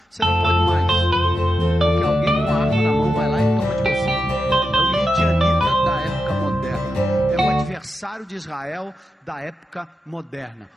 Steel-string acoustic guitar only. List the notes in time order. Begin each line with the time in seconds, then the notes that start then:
0.24 F3 A3 C4 F4 A4
0.44 A3 C4 F4 A4
0.56 C4 F4 A4
0.67 F3 A3 C4 F4 A4
0.90 A3 C4 F4 A4
1.00 C4 F4 A4
1.24 C4 F4 A4
1.35 A3 C4 F4 A4
1.60 A3 C4 F4 A4
1.92 C4 F4 A4
2.03 D3 A3 D4 F#4 A4
2.26 A3 D4 F#4 A4
2.36 D4 F#4 A4
2.47 D3 A3 D4 F#4 A4
2.69 A3 D4 F#4 A4
3.03 D4 F#4 A4
3.14 A3 D4 F#4 A4
3.38 D3 A3 D4 F#4 A4
3.60 C3 E3 G3 C4 E4 C5
4.05 G3 C4 E4 C5
4.16 G3 C4 E4 C5
4.28 C3 E3 G3 C4 E4 C5
4.49 G3 C4 E4 C5
4.61 G3 C4 E4 C5
4.83 G3 C4 E4 C5
4.94 G3 C4 E4 C5
5.17 C3 E3 G3 C4 E4 C5
5.51 G3 C4 E4 C5
5.62 C3 E3 G3 C4 E4 C5
5.84 G3 C4 E4 C5
5.97 G3 C4 E4 C5
6.06 C3 E3 G3 C4 E4 C5
6.28 G3 C4 E4 C5
6.39 G3 C4 E4 C5
6.62 G3 C4 E4 C5
6.74 G3 C4 E4 C5
6.85 G3 C4 E4 C5
6.95 C3 E3 G3 C4 E4 C5
7.29 G3 C4 E4 C5
7.39 D3 A3 D4 F#4 A4